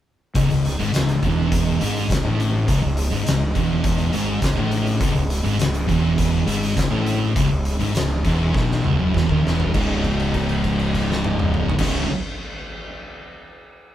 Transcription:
0.35 0.49 C#1 medium
0.35 0.49 C#2 loud
0.35 9.70 C#3 medium
0.35 9.70 G#3 medium
0.35 4.97 D#4 medium
0.35 kick loud
0.35 closed hi-hat medium
0.50 0.77 C#1 medium
0.50 0.73 C#2 medium
0.50 closed hi-hat soft
0.65 closed hi-hat medium
0.79 0.93 G#1 loud
0.79 0.93 G#2 loud
0.79 closed hi-hat soft
0.93 1.21 C#1 medium
0.93 1.17 C#2 medium
0.93 snare loud
0.93 closed hi-hat loud
1.09 closed hi-hat medium
1.23 1.77 E1 medium
1.23 1.80 E2 medium
1.23 kick medium
1.23 closed hi-hat medium
1.52 kick loud
1.52 closed hi-hat loud
1.80 2.08 G#1 medium
1.80 2.09 G#2 medium
1.80 closed hi-hat medium
1.96 closed hi-hat soft
2.10 2.23 C#1 medium
2.10 2.24 C#2 medium
2.10 kick medium
2.10 snare loud
2.10 closed hi-hat loud
2.25 2.65 A1 loud
2.25 2.67 A2 medium
2.40 closed hi-hat medium
2.68 2.82 C#1 loud
2.68 2.82 C#2 loud
2.68 kick loud
2.68 closed hi-hat loud
2.83 3.10 C#1 medium
2.83 3.06 C#2 medium
2.97 closed hi-hat medium
3.12 3.25 G#1 medium
3.12 3.25 G#2 loud
3.12 closed hi-hat soft
3.26 3.53 C#1 medium
3.26 3.50 C#2 medium
3.26 snare loud
3.26 closed hi-hat loud
3.55 4.10 E1 medium
3.55 4.12 E2 loud
3.55 kick medium
3.55 closed hi-hat medium
3.84 kick loud
3.84 closed hi-hat loud
3.98 closed hi-hat soft
4.13 4.41 G#1 loud
4.13 4.42 G#2 medium
4.13 closed hi-hat medium
4.42 4.56 C#1 medium
4.42 4.57 C#2 medium
4.42 kick medium
4.42 snare loud
4.42 closed hi-hat loud
4.56 4.97 A1 loud
4.56 5.00 A2 loud
4.71 closed hi-hat medium
4.86 closed hi-hat soft
5.01 5.14 C#1 medium
5.01 5.14 C#2 loud
5.01 9.71 E4 medium
5.01 kick loud
5.01 closed hi-hat loud
5.15 5.42 C#1 loud
5.15 5.39 C#2 medium
5.15 closed hi-hat soft
5.30 closed hi-hat medium
5.44 5.58 G#1 loud
5.44 5.58 G#2 loud
5.44 closed hi-hat soft
5.59 5.86 C#1 medium
5.59 5.83 C#2 medium
5.59 snare loud
5.59 closed hi-hat loud
5.74 closed hi-hat medium
5.87 6.43 E1 medium
5.87 6.46 E2 loud
5.87 kick medium
5.87 closed hi-hat medium
6.18 kick loud
6.18 closed hi-hat loud
6.46 6.74 G#1 loud
6.46 6.75 G#2 medium
6.46 closed hi-hat medium
6.63 closed hi-hat soft
6.77 6.91 C#1 medium
6.77 6.92 C#2 medium
6.77 kick medium
6.77 snare loud
6.77 closed hi-hat loud
6.91 7.33 A1 loud
6.91 7.35 A2 loud
7.06 closed hi-hat medium
7.35 7.50 C#1 medium
7.35 7.49 C#2 loud
7.35 kick loud
7.35 closed hi-hat loud
7.51 7.78 C#1 loud
7.51 7.75 C#2 medium
7.65 closed hi-hat medium
7.79 7.94 G#1 loud
7.79 7.94 G#2 loud
7.79 closed hi-hat soft
7.95 8.22 C#1 medium
7.95 8.19 C#2 medium
7.95 snare loud
7.95 closed hi-hat loud
8.24 8.52 E1 medium
8.24 8.53 E2 medium
8.24 kick medium
8.24 snare soft
8.24 closed hi-hat medium
8.54 8.82 B1 loud
8.54 8.83 B2 loud
8.54 kick loud
8.54 snare medium
8.71 snare medium
8.83 8.98 C#1 medium
8.83 8.98 C#2 loud
8.83 mid tom medium
8.98 9.14 F#1 medium
8.98 9.12 F#2 medium
8.98 mid tom medium
9.13 9.28 E1 medium
9.13 9.27 E2 loud
9.13 kick medium
9.17 snare medium
9.29 9.43 D#1 loud
9.29 9.42 D#2 loud
9.29 kick medium
9.43 9.72 E1 loud
9.43 9.72 E2 loud
9.47 snare loud
9.60 floor tom medium
9.73 11.68 C#1 medium
9.73 11.76 C#2 loud
9.73 11.78 G#2 medium
9.73 11.67 C#3 medium
9.73 11.80 C#3 loud
9.73 11.67 G#3 medium
9.73 11.67 D#4 medium
9.73 kick loud
9.73 crash medium
10.04 kick medium
10.04 crash soft
10.20 crash soft
10.34 kick medium
10.34 crash medium
10.49 crash medium
10.64 kick medium
10.64 crash medium
10.79 crash soft
10.94 kick medium
10.94 crash medium
11.12 snare loud
11.24 high tom loud
11.39 mid tom loud
11.54 mid tom loud
11.70 floor tom loud
11.76 12.04 C#1 loud
11.76 12.04 C#2 medium
11.76 12.05 G#2 medium
11.76 12.04 C#3 medium
11.76 12.06 C#3 loud
11.76 12.04 G#3 medium
11.76 12.04 D#4 medium
11.76 kick loud
11.76 crash loud
11.81 snare loud

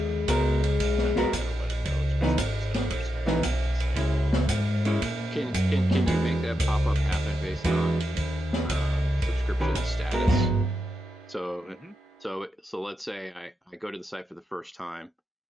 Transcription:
0.00 0.26 D#2 medium
0.00 1.30 G#3 medium
0.28 0.79 C#2 medium
0.28 0.61 G#3 medium
0.28 0.61 B3 medium
0.28 0.61 F#4 medium
0.28 0.61 A#4 medium
0.28 kick soft
0.28 hi-hat pedal medium
0.28 ride medium
0.64 ride soft
0.80 1.14 B1 medium
0.80 kick soft
0.80 ride medium
0.98 snare soft
1.16 1.25 B1 soft
1.16 1.32 G#3 medium
1.16 1.31 B3 medium
1.16 1.32 F#4 medium
1.16 1.32 A#4 medium
1.16 snare soft
1.33 1.84 A#1 medium
1.33 kick soft
1.33 hi-hat pedal medium
1.33 ride medium
1.70 ride soft
1.85 2.37 C#2 medium
1.85 kick soft
1.85 ride soft
2.21 2.36 E3 medium
2.21 2.36 B3 medium
2.21 2.37 D#4 medium
2.21 snare soft
2.38 2.89 G#1 medium
2.38 kick soft
2.38 hi-hat pedal medium
2.38 ride medium
2.74 snare soft
2.74 ride soft
2.90 3.42 A#1 medium
2.90 kick soft
2.90 ride medium
3.26 3.41 E3 medium
3.26 3.42 B3 medium
3.26 3.42 D#4 medium
3.26 snare medium
3.43 3.94 B1 medium
3.43 kick soft
3.43 hi-hat pedal medium
3.43 ride medium
3.80 ride soft
3.96 4.47 C#2 medium
3.96 4.29 G#3 soft
3.96 4.29 C#4 soft
3.96 4.29 E4 soft
3.96 kick soft
3.96 ride medium
4.33 snare medium
4.48 4.99 G#2 medium
4.48 kick soft
4.48 hi-hat pedal medium
4.48 ride medium
4.85 5.00 G#3 medium
4.85 5.00 C#4 medium
4.85 5.00 E4 medium
4.85 ride soft
5.02 5.52 A#2 medium
5.02 kick soft
5.02 ride medium
5.54 6.05 F#2 medium
5.54 kick soft
5.54 hi-hat pedal medium
5.54 ride medium
5.91 snare soft
6.06 6.58 E2 medium
6.06 6.39 E3 medium
6.06 6.39 G#3 medium
6.06 6.39 D4 medium
6.06 6.40 F#4 soft
6.06 kick soft
6.06 ride medium
6.59 7.10 C#2 medium
6.59 kick soft
6.59 hi-hat pedal soft
6.59 ride medium
6.96 ride soft
7.12 7.45 D2 medium
7.12 kick soft
7.12 ride medium
7.49 7.57 D2 soft
7.64 8.15 E2 medium
7.64 7.97 E3 medium
7.64 7.98 G#3 medium
7.64 7.98 D4 medium
7.64 7.98 F#4 medium
7.64 kick soft
7.64 hi-hat pedal soft
7.64 ride medium
8.00 ride soft
8.17 8.68 D#2 medium
8.17 kick soft
8.17 ride medium
8.53 snare soft
8.70 9.21 C#2 medium
8.70 kick soft
8.70 hi-hat pedal medium
8.70 ride medium
9.22 9.73 B1 medium
9.22 kick soft
9.22 ride medium
9.60 9.74 D#3 medium
9.60 9.74 C#4 medium
9.60 9.74 G4 medium
9.60 9.75 B4 medium
9.75 10.26 A#1 medium
9.75 kick soft
9.75 hi-hat pedal medium
9.75 ride medium
10.11 10.26 G#3 medium
10.11 10.27 B3 medium
10.11 10.27 F#4 medium
10.11 10.27 A#4 medium
10.11 ride soft
10.27 10.61 G#1 medium
10.27 10.60 G#3 medium
10.27 10.61 B3 medium
10.27 10.61 F#4 medium
10.27 10.61 A#4 medium
10.27 kick medium
10.27 floor tom medium
10.27 crash medium

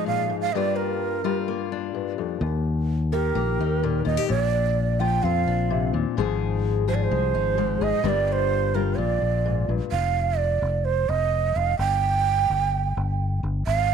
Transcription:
0.00 0.28 G#2 medium
0.00 0.50 F3 medium
0.00 0.53 G#3 medium
0.00 0.51 D#4 medium
0.00 0.50 G#4 medium
0.06 0.30 A#2 medium
0.06 0.39 F5 medium
0.29 0.53 G#2 medium
0.41 0.54 F5 medium
0.53 1.93 G2 medium
0.53 1.24 G3 soft
0.53 1.48 A#3 medium
0.53 1.71 D4 soft
0.53 0.77 D5 medium
0.53 0.57 D#5 medium
0.57 1.23 F4 medium
0.76 1.70 A#4 medium
1.24 2.38 G3 medium
1.24 2.41 F4 medium
1.48 3.35 A#3 medium
1.72 2.39 D4 soft
1.95 2.18 G2 medium
2.18 2.41 F2 medium
2.41 3.31 D#2 medium
2.41 4.29 D#2 medium
3.12 4.29 D#3 medium
3.12 4.04 G4 medium
3.12 4.02 A#4 medium
3.35 3.57 A#1 medium
3.35 3.82 A#3 medium
3.59 4.02 D#2 medium
3.59 4.27 D#4 medium
3.83 4.27 A#2 medium
3.83 4.27 A#3 soft
4.05 4.17 D#2 medium
4.05 4.17 F4 medium
4.05 4.28 D#5 medium
4.17 4.29 G4 soft
4.29 5.19 A#1 medium
4.29 5.70 A#2 medium
4.29 4.43 C#5 medium
4.43 5.01 D5 medium
5.00 6.17 F3 medium
5.00 6.19 F4 medium
5.00 5.25 G5 medium
5.23 5.45 F2 medium
5.23 6.15 C4 medium
5.23 5.93 F5 medium
5.47 5.90 A#1 medium
5.47 6.14 D4 soft
5.70 5.93 C3 medium
5.93 6.04 D#2 medium
5.93 6.17 A#2 medium
6.17 7.07 G#1 loud
6.17 7.56 G#2 medium
6.17 6.87 F3 medium
6.17 7.10 G#3 medium
6.17 7.33 D#4 medium
6.17 6.87 G#4 medium
6.87 8.03 F3 medium
6.87 7.80 G#4 medium
6.87 6.96 C5 medium
6.95 7.05 D5 medium
7.03 7.84 C5 medium
7.11 7.33 C2 medium
7.11 7.57 G#3 medium
7.34 7.77 G#1 medium
7.34 8.02 D#4 medium
7.57 8.02 G#2 medium
7.57 8.04 G#3 medium
7.81 7.92 G#1 medium
7.81 8.02 G#4 medium
7.81 8.05 D#5 medium
8.03 8.94 G1 medium
8.03 8.95 G2 medium
8.03 8.73 G3 medium
8.03 8.95 A#3 medium
8.03 8.96 D4 medium
8.03 8.74 F4 medium
8.03 8.10 D#5 medium
8.09 8.28 D5 medium
8.28 8.33 D5 medium
8.32 8.76 C5 medium
8.74 8.95 G3 medium
8.74 10.86 F4 medium
8.74 8.99 A#4 medium
8.97 9.20 A#1 medium
8.97 9.92 A#2 medium
8.97 9.68 D5 medium
9.22 9.65 A#1 medium
9.46 9.69 G#2 medium
9.68 9.79 A#1 medium
9.68 9.92 G2 medium
9.91 10.58 F1 medium
9.91 10.39 F5 medium
10.38 10.86 D5 medium
10.62 11.05 F1 medium
10.85 11.10 C5 medium
11.09 11.52 F1 medium
11.09 11.58 D#5 medium
11.56 11.78 F1 medium
11.56 11.78 F5 medium
11.79 12.46 G1 medium
11.79 13.39 G5 loud
12.50 12.93 G1 medium
12.97 13.40 G1 medium
13.43 13.65 G1 medium
13.67 13.94 G#1 medium
13.67 13.94 F5 medium

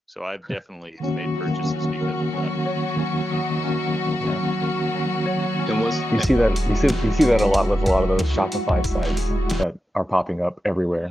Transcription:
1.00 1.46 D#3 medium
1.00 9.63 F#3 medium
1.00 1.47 A#3 medium
1.00 1.67 C#4 medium
1.00 1.48 C#4 medium
1.00 9.63 F#4 medium
1.04 1.49 F#4 medium
1.35 3.78 F#4 medium
1.47 2.92 D#3 medium
1.47 2.93 A#3 medium
1.54 2.95 C#4 medium
1.54 2.97 F#4 medium
1.68 2.32 C#4 medium
2.00 4.12 A#4 medium
2.33 2.97 C#4 medium
2.65 4.56 C#5 medium
2.96 3.58 D#3 medium
2.96 3.59 A#3 medium
2.96 3.63 C#4 medium
2.96 3.60 C#4 medium
3.01 3.61 F#4 medium
3.30 5.09 D#5 medium
3.60 4.07 D#3 medium
3.60 4.08 A#3 medium
3.60 4.28 C#4 medium
3.60 4.09 C#4 medium
3.65 4.10 F#4 medium
3.96 6.40 F#4 medium
4.08 6.18 D#3 medium
4.08 6.19 A#3 medium
4.15 6.21 C#4 medium
4.15 6.22 F#4 medium
4.29 4.93 C#4 medium
4.61 6.73 A#4 medium
4.93 5.58 C#4 medium
5.26 7.17 C#5 medium
5.59 8.49 C#4 medium
5.91 6.30 D#5 medium
6.22 7.51 D#1 medium
6.22 6.68 G#3 medium
6.22 6.89 E4 medium
6.22 6.70 E4 medium
6.22 kick loud
6.22 closed hi-hat medium
6.27 6.71 F#4 medium
6.56 8.84 G#4 medium
6.56 closed hi-hat medium
6.70 8.14 G#3 medium
6.75 8.16 E4 medium
6.80 8.19 F#4 medium
6.89 7.55 E4 medium
6.89 snare loud
6.89 closed hi-hat medium
7.21 9.27 B4 medium
7.21 closed hi-hat medium
7.39 closed hi-hat soft
7.54 8.16 D#1 medium
7.54 8.20 E4 medium
7.54 closed hi-hat medium
7.86 9.59 E5 medium
7.86 kick medium
7.86 closed hi-hat medium
8.18 8.35 C#2 medium
8.18 8.80 G#3 medium
8.18 8.85 E4 medium
8.18 8.82 E4 medium
8.18 snare medium
8.18 closed hi-hat medium
8.23 8.83 F#4 medium
8.52 9.63 F#5 medium
8.52 closed hi-hat medium
8.69 kick medium
8.84 9.63 D#1 loud
8.84 9.49 E4 medium
8.84 9.31 E4 medium
8.84 9.32 F#4 medium
8.84 kick loud
8.84 closed hi-hat medium
9.03 snare soft
9.17 9.63 G#4 medium
9.17 closed hi-hat medium
9.31 9.63 G#3 medium
9.36 9.63 E4 medium
9.40 9.63 F#4 medium
9.50 9.63 E4 medium
9.50 snare loud
9.50 closed hi-hat medium

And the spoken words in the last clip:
So I've definitely made purchases because of that. Yeah. And was You see that you see you see that a lot with a lot of those Shopify sites that are popping up everywhere.